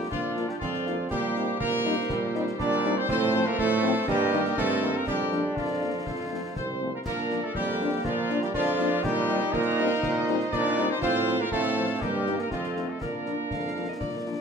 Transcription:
0.11 tuba A#2, euphonium F3, trombone section D4, trumpet section F4, woodwind section F4 D5, concert bass drum, snare
0.37 french horn section A#3 D4 F4, snare
0.48 euphonium G3, trumpet section G4, snare
0.59 tuba F2, euphonium F3, trombone section C4, trumpet section F4, woodwind section F4 D5, concert bass drum, snare
0.74 snare
0.86 french horn section A#3 D4 F4, snare
1.10 tuba A#2, euphonium G3, trombone section A#3, woodwind section G4 C5, trumpet section G4, concert bass drum, snare, crash
1.36 french horn section G3 C4 D#4, snare
1.59 tuba A#2, euphonium A#3, woodwind section G4 C5, trumpet section A#4, concert bass drum, snare
1.85 french horn section G3 C4 D#4
2.09 tuba A#2, trombone section G3, concert bass drum, snare
2.34 french horn section G3 C4 D#4, snare
2.47 snare
2.58 tuba A#2, trombone section G3, euphonium D4, trumpet section D5, concert bass drum, snare
2.72 snare
2.84 french horn section G3 C4 D#4, snare
2.97 euphonium C4, trumpet section C5
3.08 tuba A2, trombone section A3, euphonium C4, woodwind section F4 C5, trumpet section C5, concert bass drum, snare, crash
3.34 french horn section F3 A3 C4, snare
3.46 euphonium A#3, trumpet section A#4
3.58 tuba A2, euphonium A3, woodwind section F4 C5, trumpet section A4, concert bass drum, snare
3.83 french horn section F3 A3 C4
4.07 tuba G2, euphonium G3, trombone section A#3, trumpet section G4, woodwind section A#4 D#5, concert bass drum, snare
4.32 french horn section D#3 A#3 D#4, snare
4.45 snare
4.57 tuba G2, euphonium A3, trombone section C4, trumpet section A4, concert bass drum, snare
4.71 snare
4.82 french horn section D#3 A#3 D#4, snare
4.94 euphonium A#3, trumpet section A#4
5.07 tuba F2, euphonium G3, trombone section D4, trumpet section G4, woodwind section A#4 D5, concert bass drum, snare, crash
5.32 french horn section F3 A#3 D4, snare
5.56 tuba F2, euphonium F3, trumpet section F4, woodwind section A#4 D5, concert bass drum, snare
5.81 french horn section F3 A#3 D4
6.07 tuba F2, woodwind section A4 C5, concert bass drum, snare
6.31 french horn section F3 A3 C4
6.56 tuba C2, euphonium C4, woodwind section A4 C5, trumpet section C5, concert bass drum, snare
6.81 french horn section F3 A3 C4
6.94 euphonium A#3, trumpet section A#4
7.05 tuba A#2, euphonium A#3, trombone section D4, trumpet section A#4, woodwind section A#4 D5, concert bass drum, snare, crash
7.30 french horn section F3 A#3 D4, snare
7.44 euphonium A3, trumpet section A4
7.54 tuba F2, euphonium G3, trombone section A#3, trumpet section G4, concert bass drum, snare
7.80 french horn section F3 A#3 D4
8.05 tuba A#2, euphonium F3, trumpet section F4, woodwind section A#4 D5, concert bass drum, snare
8.30 french horn section F3 A#3 D4, snare
8.42 euphonium G3, trumpet section G4, snare
8.54 tuba F2, euphonium F3, trombone section D4, trumpet section F4, woodwind section A#4 D5, concert bass drum, snare
8.67 snare
8.79 french horn section F3 A#3 D4, snare
9.04 tuba A#2, euphonium G3, trombone section D#4, trumpet section G4, woodwind section C5 D#5, concert bass drum, snare, crash
9.29 french horn section G3 C4 D#4, snare
9.53 tuba A#2, euphonium A#3, trumpet section A#4, woodwind section C5 D#5, concert bass drum, snare
9.79 french horn section G3 C4 D#4
10.03 tuba A#2, concert bass drum, snare
10.28 french horn section G3 C4 D#4, snare
10.40 snare
10.52 tuba A#2, euphonium D4, trumpet section D5, concert bass drum, snare
10.65 snare
10.77 french horn section G3 C4 D#4, snare
10.90 euphonium C4, trumpet section C5
11.01 tuba A2, euphonium C4, trombone section F4, trumpet section C5, woodwind section C5 F5, concert bass drum, snare, crash
11.27 french horn section F3 C4, snare
11.40 euphonium A#3, trumpet section A#4
11.52 tuba A2, euphonium A3, trombone section C4, trumpet section A4, woodwind section C5 F5, concert bass drum, snare
11.77 french horn section F3 C4
12.01 tuba G2, euphonium G3, trombone section A#3, trumpet section G4, woodwind section A#4 D#5, concert bass drum, snare
12.26 french horn section G3 A#3 D#4, snare
12.39 euphonium A#3, trumpet section A#4, snare
12.51 tuba F2, euphonium F3, trombone section C4, trumpet section F4, woodwind section A4 D#5, concert bass drum, snare
12.64 snare
12.77 french horn section A3 C4 D#4, snare
12.88 euphonium A3, trumpet section A4
13.01 tuba A#2, euphonium A#3, trombone section D4, woodwind section A#4 D5, trumpet section A#4, concert bass drum, snare, crash
13.26 french horn section F3 A#3 D4, snare
13.51 tuba F2, woodwind section F5, concert bass drum, snare
13.76 french horn section F3 A#3 D4
13.89 woodwind section D#5
14.00 tuba A#2, woodwind section D5, concert bass drum, snare
14.26 french horn section F3 A#3 D4

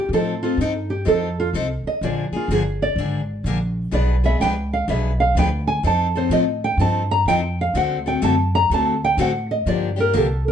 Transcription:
Already playing: nylon-string guitar G4
0.09 upright bass A2
0.13 steel-string acoustic guitar F3 C4 D#4 A4, nylon-string guitar A4
0.43 steel-string acoustic guitar C4 D#4 A4, nylon-string guitar F4
0.57 upright bass G2, steel-string acoustic guitar F3 C4 D#4, nylon-string guitar D#4
0.62 steel-string acoustic guitar A4
0.90 nylon-string guitar G4
1.05 upright bass F2, steel-string acoustic guitar F3 C4 D#4 A4, nylon-string guitar A4
1.40 nylon-string guitar F4
1.53 upright bass C2, steel-string acoustic guitar F3 C4 D#4 A4
1.83 nylon-string guitar D#5, muted upright bass stroke
2.01 upright bass A#1, steel-string acoustic guitar D3 F3 A#3 D4 G#4, nylon-string guitar D5
2.31 steel-string acoustic guitar A#3 D4 G#4, muted upright bass stroke
2.36 nylon-string guitar F4
2.48 upright bass G1, steel-string acoustic guitar D3 F3 A#3 D4 G#4
2.52 nylon-string guitar G#4
2.82 nylon-string guitar D5
2.96 upright bass G#1, steel-string acoustic guitar D3 F3 A#3 D4 G#4
3.44 upright bass A#1, steel-string acoustic guitar D3 F3 A#3 D4 G#4
3.91 upright bass B1, steel-string acoustic guitar B2 F3 B3 D4 G#4 B4, nylon-string guitar D5
4.24 steel-string acoustic guitar B3 D4 G#4 B4, nylon-string guitar E5
4.40 upright bass C#2, steel-string acoustic guitar B2 F3 B3 D4 G#4 B4, nylon-string guitar G5
4.73 nylon-string guitar F5
4.88 upright bass B1, steel-string acoustic guitar B2 F3 B3 D4 G#4 B4, nylon-string guitar E5
5.20 nylon-string guitar F5
5.35 upright bass D2, steel-string acoustic guitar B2 F3 B3 D4 G#4 B4, nylon-string guitar G5
5.67 nylon-string guitar G#5
5.83 upright bass F2, steel-string acoustic guitar F3 C4 D#4 A4, nylon-string guitar A5
6.15 steel-string acoustic guitar C4 D#4 A4, nylon-string guitar C5
6.29 upright bass A2, steel-string acoustic guitar F3 C4 D#4 A4, nylon-string guitar D#5
6.64 nylon-string guitar G5
6.77 upright bass G2, steel-string acoustic guitar F3 C4 D#4 A4, nylon-string guitar A5
7.11 nylon-string guitar A#5
7.26 upright bass F2, steel-string acoustic guitar F3 C4 D#4, nylon-string guitar G5
7.30 steel-string acoustic guitar A4
7.61 nylon-string guitar F5
7.74 upright bass D2, steel-string acoustic guitar D3 A3 C4 F#4 A4, nylon-string guitar F#5
8.06 steel-string acoustic guitar C4 F#4 A4, nylon-string guitar G5
8.22 upright bass F#2, steel-string acoustic guitar D3 A3 C4 F#4 A4, nylon-string guitar A5
8.55 nylon-string guitar A#5
8.70 upright bass D2, steel-string acoustic guitar D3 A3 C4 F#4 A4
8.74 nylon-string guitar A5
9.04 nylon-string guitar G5
9.17 upright bass A2, steel-string acoustic guitar D3 A3 C4 F#4 A4, nylon-string guitar F#5
9.51 nylon-string guitar D#5
9.66 upright bass G2, steel-string acoustic guitar D3 F3 A#3 D4 G4, nylon-string guitar D5
9.96 steel-string acoustic guitar A#3 D4 G4
10.00 nylon-string guitar A#4
10.13 upright bass C2, steel-string acoustic guitar D3 F3 A#3 D4 G4, nylon-string guitar A4
10.48 nylon-string guitar A#4

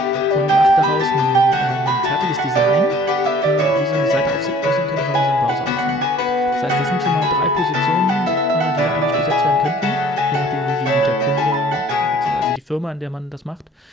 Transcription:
Already playing: bouzouki G2 D3 B3 G4, flute E5
0.13 bouzouki G2 D3 B3 G4
0.30 bouzouki D3 B3 G4, flute D5
0.48 bouzouki G2 D3 B3 G4, flute G5, harp G5
0.65 bouzouki D3 B3 G4
0.82 bouzouki G2 D3 B3 G4, flute B5, harp B5
0.99 bouzouki G2 D3 B3 G4, flute A5, harp A5
1.17 bouzouki G2 D3 B3 G4
1.34 bouzouki D3 B3 G4, flute G5, harp G5
1.52 bouzouki A2 D3 A3 F#4, harp F#5, flute F#5
1.69 bouzouki D3 A3 F#4
1.86 bouzouki A2 D3 A3 F#4, flute B5, harp B5
2.03 bouzouki A2 D3 A3 F#4, flute A5, harp A5
2.20 bouzouki A2 D3 A3 F#4
2.37 bouzouki D3 A3 F#4, flute F#5, harp F#5
2.55 bouzouki G2 D3 B3 G4, harp D5, flute D5
2.73 bouzouki D3 B3 G4
2.90 bouzouki G2 D3 B3 G4
3.07 bouzouki G2 D3 B3 G4, harp F#5, flute F#5
3.24 bouzouki G2 D3 B3 G4, harp E5, flute E5
3.41 bouzouki D3 B3 G4, harp D5, flute D5
3.58 bouzouki A2 E3 C#4 E4, harp C#5, flute C#5
3.75 bouzouki E3 C#4 E4
3.93 bouzouki A2 E3 C#4 E4
4.10 bouzouki A2 E3 C#4 E4
4.27 bouzouki A2 E3 C#4 E4
4.44 bouzouki E3 C#4 E4
4.62 bouzouki C#3 G#3 E4 B4, flute C#5, harp C#5
4.96 bouzouki C#3 G#3 E4 B4, flute E5
5.14 bouzouki C#3 G#3 E4 B4, flute G#5, harp G#5
5.48 bouzouki G#3 E4 B4, flute F#5, harp F#5
5.66 bouzouki D3 B3 F#4 B4, flute F#5, harp F#5
5.78 harp F#5
5.89 harp F#5
6.00 bouzouki D3 B3 F#4 B4, flute G#5, harp G#5
6.18 bouzouki D3 B3 F#4 B4, flute F#5, harp F#5
6.52 bouzouki B3 F#4 B4
6.69 bouzouki C#3 A3 F#4 G#4, harp F#5, flute F#5
6.87 harp F#5
7.04 bouzouki C#3 A3 F#4 G#4, flute G#5, harp G#5
7.21 bouzouki C#3 A3 F#4 G#4, flute B5, harp B5
7.56 bouzouki A3 F#4 G#4, harp A5, flute A5
7.74 bouzouki C#3 B3 E4 A4, harp A5, flute A5
8.08 bouzouki C#3 B3 E4 A4, harp F#5, flute F#5
8.26 bouzouki C#3 B3 E4 A4, harp E5, flute E5
8.37 harp E5
8.49 harp E5
8.60 bouzouki B3 E4 A4, flute F#5, harp F#5
8.76 bouzouki B2 G#3 E4 G#4, flute D5, harp D5
8.89 flute D5
9.01 flute D5, harp D5
9.12 bouzouki B2 G#3 E4 G#4, flute E5, harp E5
9.30 bouzouki B2 G#3 E4 G#4, flute G#5, harp G#5
9.65 bouzouki G#3 E4 G#4, flute F#5, harp F#5
9.81 bouzouki C#3 F#3 A3 A4, flute F#5, harp F#5
10.16 bouzouki C#3 F#3 A3 A4, flute G#5, harp G#5
10.34 bouzouki C#3 F#3 A3 A4, harp F#5, flute F#5
10.68 bouzouki F#3 A3 A4
10.85 bouzouki C#3 A3 E4 A4, harp C#5, flute C#5
11.03 harp F#5
11.20 bouzouki C#3 A3 E4 A4
11.37 bouzouki C#3 A3 E4 A4, harp G#5, flute G#5
11.51 harp A5, flute B5
11.55 flute A5
11.71 bouzouki A3 E4 A4, harp F#5, flute F#5
11.89 bouzouki B2 G#3 E4 G#4, harp G#5, flute G#5
12.24 bouzouki B2 G#3 E4 G#4
12.42 bouzouki B2 G#3 E4 G#4

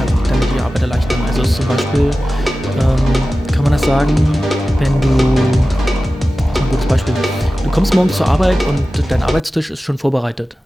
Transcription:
Already playing: synth drone D3 G3 A#3
0.07 wobble bass G1, synth drone A4, kick, closed hi-hat
0.16 snare, closed hi-hat
0.25 snare, closed hi-hat
0.33 synth stab A#3 D4 G4
0.42 snare, closed hi-hat
0.50 snare, closed hi-hat
0.59 kick, closed hi-hat
0.76 kick, closed hi-hat
0.93 wobble bass F1, kick, closed hi-hat
1.01 snare
1.10 snare, closed hi-hat
1.19 snare
1.27 closed hi-hat
1.36 snare, closed hi-hat
1.43 wobble bass G2, kick, closed hi-hat
1.53 snare, closed hi-hat
1.61 snare, closed hi-hat
1.70 synth stab A#3 D4 G4
1.78 snare, closed hi-hat
1.87 closed hi-hat
1.95 wobble bass F1, kick, closed hi-hat
2.11 closed hi-hat
2.29 closed hi-hat
2.38 snare
2.46 snare, closed hi-hat
2.63 wobble bass G2, snare, closed hi-hat
2.72 snare, closed hi-hat
2.80 wobble bass G1, synth drone D4, kick, closed hi-hat
2.89 snare, closed hi-hat
2.97 snare, closed hi-hat
3.06 synth stab A#3 D4 G4
3.14 snare, closed hi-hat
3.22 snare, closed hi-hat
3.32 kick, closed hi-hat
3.49 kick, closed hi-hat
3.65 wobble bass F1, kick, closed hi-hat
3.74 snare
3.82 snare, closed hi-hat
3.92 snare
4.00 closed hi-hat
4.08 snare, closed hi-hat
4.17 wobble bass G2, kick, closed hi-hat
4.25 snare, closed hi-hat
4.34 snare, closed hi-hat
4.43 synth stab A#3 D4 G4
4.50 snare, closed hi-hat
4.60 closed hi-hat
4.68 wobble bass F1, kick, closed hi-hat
4.85 closed hi-hat
5.02 wobble bass A#1, snare, closed hi-hat
5.06 snare, closed hi-hat
5.10 snare, closed hi-hat
5.14 snare, closed hi-hat
5.19 wobble bass G1, snare, closed hi-hat
5.36 wobble bass G2, synth stab A#3 D4 G4, snare, closed hi-hat
5.45 closed hi-hat
5.53 wobble bass G1, synth drone A4, kick, closed hi-hat
5.61 snare, closed hi-hat
5.70 snare, closed hi-hat
5.79 synth stab A#3 D4 G4
5.87 snare, closed hi-hat
5.96 snare, closed hi-hat
6.04 kick, closed hi-hat
6.21 kick, closed hi-hat
6.38 wobble bass F1, kick, closed hi-hat
6.47 snare
6.55 snare, closed hi-hat
6.64 snare
6.73 closed hi-hat
6.81 snare, closed hi-hat
6.89 wobble bass G2, kick, closed hi-hat
6.98 snare, closed hi-hat
7.07 snare, closed hi-hat
7.15 synth stab A#3 D4 G4
7.23 snare, closed hi-hat
7.32 closed hi-hat
7.41 wobble bass F1, kick, closed hi-hat
7.58 closed hi-hat
7.75 closed hi-hat
7.83 snare
7.92 snare, closed hi-hat
8.09 wobble bass G2, snare, closed hi-hat
8.18 snare, closed hi-hat
8.26 wobble bass G1, synth drone A#4, kick, closed hi-hat
8.34 snare, closed hi-hat
8.42 snare, closed hi-hat
8.52 synth stab A#3 D4 G4
8.59 snare, closed hi-hat
8.69 snare, closed hi-hat
8.77 kick, closed hi-hat
8.94 kick, closed hi-hat
9.03 snare, closed hi-hat
9.11 wobble bass F1, kick, snare, closed hi-hat
9.19 closed hi-hat
9.28 snare, closed hi-hat

